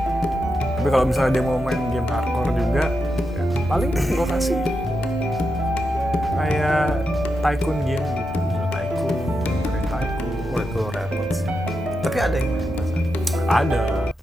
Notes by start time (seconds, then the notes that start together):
Already playing: A1 G5
0.05 E3 E4 E5, high bongo, high conga
0.23 G5, high bongo, high conga
0.42 D2 F#3 F#4 F#5, high bongo, high conga
0.60 A3 A4 D5 A5, high bongo, high conga, low conga, claves
0.78 F#3 F#4 C5 F#5, high bongo, high conga
0.98 G1, high bongo, low bongo, high conga
1.16 D4 D5 D6, high conga, claves
1.34 D3 D4 D5 E5, high bongo, high conga
1.53 high bongo, high conga
1.71 B3 B4 F#5 B5, high bongo, high conga, claves
1.90 D2, high bongo, high conga
2.08 D3 D4 D5 G5, high bongo, high conga
2.26 B3 B4 B5, high bongo, high conga, claves
2.45 A#1 E5, high bongo, low bongo, high conga
2.58 C5
2.63 F3 F4 D5 F5, high conga
2.82 high bongo, high conga, claves
3.00 D3 D4 D5, high bongo, high conga
3.18 high bongo, high conga
3.37 F2 F3 F4 F5, high bongo, high conga
3.55 G#3 G#4 G#5, high bongo, high conga, low conga, claves
3.74 A#1 F3 F4 F5, high bongo, high conga, low conga
3.92 A1, high bongo, low bongo, high conga
4.10 C4 C5 C6, high conga, claves
4.28 C3 C4 C5, high bongo, high conga
4.47 F#5, high bongo, high conga
4.65 G3 G4 G5, high bongo, high conga, claves
4.84 A2 E5, high bongo, high conga
5.02 C3 C4 C5, high bongo, high conga
5.21 G3 G4 E5 F#5, high bongo, high conga, claves
5.40 C#2, high bongo, low bongo, high conga
5.58 E3 E4 E5 G5
5.77 high bongo, high conga, claves
5.95 C#3 C#4 C#5, high bongo, high conga
6.14 G5, high bongo, high conga
6.32 F#2 E3 E4 E5, high bongo, high conga
6.36 F#5
6.50 F#3 F#4 F#5, high bongo, high conga, low conga, claves
6.56 D#5
6.68 E3 E4 E5, high bongo, high conga
6.73 C#5
6.88 B1, high bongo, low bongo, high conga
7.06 D4 D5 D6, high conga, claves
7.25 D3 D4 D5, high bongo
7.43 high bongo, high conga
7.61 A3 A4 E5 A5, high bongo, high conga, claves
7.80 F#2, high bongo, high conga
7.97 D3 D4 D5 F#5, high bongo, high conga
8.16 A3 A4 A5, high bongo, high conga, claves
8.35 F#2 E5, high bongo, low bongo, high conga
8.55 A3 A4 A5
8.72 D5, high bongo, high conga, claves
8.90 E3 E4 E5, high bongo, high conga
9.09 E5, high bongo, high conga
9.27 D2 A3 A4 A5, high conga
9.46 C4 C5 C6, low bongo, high conga, claves
9.64 A1 A3 A4 A5, low bongo
9.83 G1, low bongo
10.01 G4 G5 G6, low bongo, low conga, claves
10.19 A3 B3 E4, high bongo, high conga
10.38 high bongo, high conga
10.56 high bongo, high conga, claves
10.75 G2, high bongo, high conga
10.93 D5, high bongo, high conga
11.10 A3 B3 E4 C5, high bongo, high conga, claves
11.30 F#2 D5, high bongo, low bongo, high conga
11.48 F#5, high conga
11.66 G#3 A3 E4 E5, high bongo, high conga, claves
11.86 D#5, high bongo, high conga
12.03 C#5, high bongo, high conga
12.22 B1 C5, high bongo, high conga
12.40 A3 C4 D#4, high bongo, high conga, low conga, claves
12.59 D#2, high bongo, high conga
12.77 E2, high bongo, low bongo, high conga
12.96 high conga, claves
13.14 G3 D4 F#4, high bongo
13.33 E4 G4 B4 E5, high bongo, high conga
13.51 high bongo, high conga, claves
13.70 B1 G4 D5 E5 G5, high bongo, high conga
13.88 G3 D4 E4 F#4 G4 B4 E5, high bongo, high conga
14.07 high bongo, high conga, claves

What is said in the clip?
Tapi kalau misalnya dia mau main game hardcore juga, ya paling gue kasih ini kayak tycoon game gitu, Zoo Tycoon, Train Tycoon. Wah, itu repot sih. Tapi ada yang main perasaan. Ada.